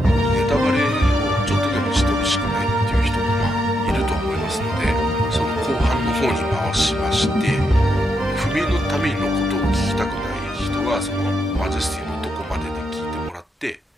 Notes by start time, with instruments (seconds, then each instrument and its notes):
0.04 double bass section G1, cello section G2, french horn section A#3, woodwind section A#3 G4 A#4 D5, violin section A#4 D5 A#5, viola section A#4, flute section A#5, taiko
0.17 cello section G2, violin section A#4
0.27 double bass section G1, cello section G2, violin section A#4
0.41 cello section G2, violin section A#4
0.52 double bass section G1, cello section G2, french horn section C4, violin section A#4 C6, viola section C5, flute section C6
0.65 cello section G2, violin section A#4
0.76 french horn section D4, viola section D5, flute section D6, violin section D6, taiko low-mid
0.88 cello section G2, french horn section D#4, violin section A#4 D#6, viola section D#5, flute section D#6, taiko low-mid
1.00 double bass section G1, cello section G2, french horn section D4, violin section A#4 D6, viola section D5, flute section D6, taiko
1.14 cello section G2, violin section A#4
1.24 double bass section G1, cello section G2, violin section A#4
1.37 cello section G2, violin section A#4, taiko low-mid
1.47 double bass section G1, cello section G2, french horn section D4, violin section A#4 D6, viola section D5, flute section D6
1.71 double bass section G1, cello section G2, french horn section C4, violin section A#4 C6, viola section C5, flute section C6
1.83 cello section G2, french horn section A#3, viola section A#4, violin section A#4 A#5, flute section A#5
1.94 double bass section G1, cello section G2, french horn section D4, violin section A#4 D6, flute section D6, taiko
1.99 viola section D5
2.09 cello section G2, violin section A#4
2.20 double bass section G1, cello section G2, violin section A#4
2.32 cello section G2, violin section A#4
2.43 double bass section G1, cello section G2, french horn section A#3, violin section A#4 A#5, viola section A#4, flute section A#5
2.56 cello section G2, violin section A#4
2.69 taiko low-mid
2.80 cello section G2, violin section A#4, taiko low-mid
2.91 double bass section G1, cello section G2, french horn section A#3, violin section A#4 A#5, viola section A#4, flute section A#5, taiko
3.04 cello section G2, violin section A#4
3.14 double bass section G1, cello section G2, violin section A#4
3.27 cello section G2, violin section A#4, taiko low-mid
3.39 double bass section G1, cello section G2, violin section A#4
3.63 double bass section G1, cello section G2, violin section A#4
3.76 cello section G2, violin section A#4
3.88 double bass section D#2, cello section D#2, french horn section G3, woodwind section A#3 G4 A#4 D#5, viola section G4, violin section A#4 D#5 G5, flute section G5, taiko
4.00 cello section D#2, violin section A#4
4.12 double bass section D#2, cello section D#2, violin section A#4
4.24 cello section D#2, violin section A#4
4.35 double bass section D#2, cello section D#2, french horn section A3, viola section A4, violin section A#4 A5, flute section A5
4.49 cello section D#2, violin section A#4
4.59 french horn section A#3, viola section A#4, flute section A#5, violin section A#5, taiko low-mid
4.70 cello section D#2, french horn section C4, violin section A#4 C6, viola section C5, flute section C6, taiko low-mid
4.83 double bass section D#2, cello section D#2, french horn section A#3, violin section A#4 A#5, viola section A#4, flute section A#5, taiko
4.97 cello section D#2, violin section A#4
5.08 double bass section D#2, cello section D#2, violin section A#4
5.19 cello section D#2, violin section A#4, taiko low-mid
5.32 double bass section D#2, cello section D#2, french horn section A#3, violin section A#4 A#5, viola section A#4, flute section A#5
5.56 double bass section D#2, cello section D#2, french horn section A3, viola section A4, violin section A#4 A5, flute section A5
5.68 cello section D#2, french horn section G3, viola section G4, violin section A#4 G5, flute section G5
5.78 double bass section D#2, cello section D#2, french horn section A#3, violin section A#4 A#5, viola section A#4, flute section A#5, taiko
5.91 cello section D#2, violin section A#4
6.03 double bass section D#2, cello section D#2, violin section A#4
6.14 violin section A#4
6.18 cello section D#2
6.26 double bass section D#2, cello section D#2, french horn section G3, viola section G4, violin section A#4 G5, flute section G5
6.37 violin section A#4
6.42 cello section D#2
6.52 taiko low-mid
6.62 cello section D#2, violin section A#4, taiko low-mid
6.74 double bass section D#2, cello section D#2, french horn section G3, viola section G4, violin section A#4 G5, flute section G5, taiko
6.86 cello section D#2, violin section A#4
6.98 double bass section D#2, cello section D#2, violin section A#4
7.10 cello section D#2, violin section A#4, taiko low-mid
7.22 double bass section D#2, cello section D#2, violin section A#4, taiko high
7.36 taiko high
7.46 double bass section D#2, cello section D#2, violin section A#4, taiko mid
7.59 cello section D#2, violin section A#4, taiko low
7.71 double bass section G1, cello section G2, timpani G2, french horn section A#3, woodwind section A#3 G4 A#4 D5, violin section G4 A#5, viola section A#4, flute section A#5, taiko
7.75 violin section D5
7.85 violin section A#4 G5
7.96 violin section G4 D5
8.09 violin section A#4 G5
8.19 double bass section G1, cello section G2, french horn section C4, violin section G4 D5 C6, viola section C5, flute section C6
8.34 violin section A#4 G5
8.42 french horn section D4, violin section G4 D5 D6, viola section D5, flute section D6, taiko low-mid
8.54 french horn section D#4, violin section A#4 G5 D#6, viola section D#5, flute section D#6, taiko low-mid
8.66 double bass section G1, cello section G2, french horn section D4, violin section G4 D5 D6, viola section D5, flute section D6, taiko
8.81 violin section A#4 G5
8.93 violin section G4 D5
9.04 violin section A#4 G5, taiko low-mid
9.14 double bass section G1, cello section G2, french horn section D4, violin section G4 D5 D6, viola section D5, flute section D6
9.31 violin section A#4 G5
9.41 violin section G4 D5
9.52 violin section A#4 G5
9.63 double bass section G1, cello section G2, french horn section A#3, violin section G4 D5 A#5, viola section A#4, flute section A#5, taiko
9.75 violin section A#4 G5
9.85 violin section G4 D5
9.99 violin section A#4 G5
10.10 double bass section G1, cello section G2, french horn section C4, violin section G4 D5 C6, viola section C5, flute section C6
10.23 violin section A#4 G5
10.35 french horn section D4, violin section G4 D5 D6, viola section D5, flute section D6
10.45 french horn section D#4, viola section D#5, violin section G5 D#6, flute section D#6
10.49 violin section A#4
10.58 double bass section G1, cello section G2, french horn section D4, violin section G4 D5 D6, viola section D5, flute section D6, taiko
10.70 violin section A#4 G5
10.82 violin section G4 D5
10.93 violin section A#4 G5
11.06 double bass section G1, cello section G2, french horn section D4, violin section G4 D5 D6, viola section D5, flute section D6
11.18 violin section A#4 G5
11.30 violin section G4 D5
11.42 violin section A#4 G5
11.54 double bass section D#2, cello section D#2, french horn section G3, woodwind section A#3 G4 A#4 D#5, violin section G4 D#5 G5, viola section G4, flute section G5, taiko
11.65 violin section A#4 G5
11.78 violin section G4 D#5
11.90 violin section A#4 G5
12.02 double bass section D#2, cello section D#2, french horn section A3, violin section G4 D#5 A5, viola section A4, flute section A5
12.14 violin section A#4 G5
12.26 french horn section A#3, violin section G4 D#5 A#5, viola section A#4, flute section A#5
12.37 french horn section C4, violin section A#4 G5 C6, viola section C5, flute section C6
12.50 double bass section D#2, cello section D#2, french horn section A#3, violin section G4 D#5 A#5, viola section A#4, flute section A#5, taiko
12.64 violin section A#4 G5
12.78 violin section G4 D#5
12.89 violin section A#4 G5
12.97 double bass section D#2, cello section D#2, violin section G4 D#5
13.14 violin section A#4 G5
13.25 violin section G4 D#5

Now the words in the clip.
ネタバレをちょっとでもしてほしくないっていう人もまあいるとは思いますのでその後半の方に回しまして踏み絵のためのことを聞きたくない人はそのマジェスティのとこまでで聞いてもらって